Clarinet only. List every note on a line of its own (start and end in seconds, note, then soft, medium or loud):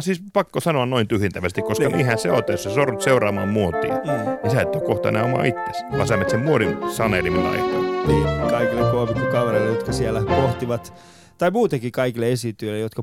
1.56 1.87 F4 soft
2.65 2.95 E4 soft
3.72 4.02 D4 medium
4.08 4.38 C4 medium
4.44 4.75 C4 medium
4.81 5.12 F4 soft
5.92 6.00 G#4 medium
6.11 6.28 C#5 medium
6.29 6.37 C5 medium
6.47 6.55 A#4 medium
6.65 6.73 G#4 medium
6.82 6.90 F4 medium
7.01 8.08 F#4 medium
8.07 8.24 A#4 medium
8.24 8.44 E5 medium
8.43 8.60 D5 medium
8.61 8.69 C5 medium
8.80 8.92 D5 medium
9.08 9.11 D5 medium
9.17 9.34 C5 medium
9.35 9.53 D5 medium
9.54 9.71 C5 medium
9.72 9.80 A#4 medium
9.91 10.28 G4 medium
10.29 10.44 F4 medium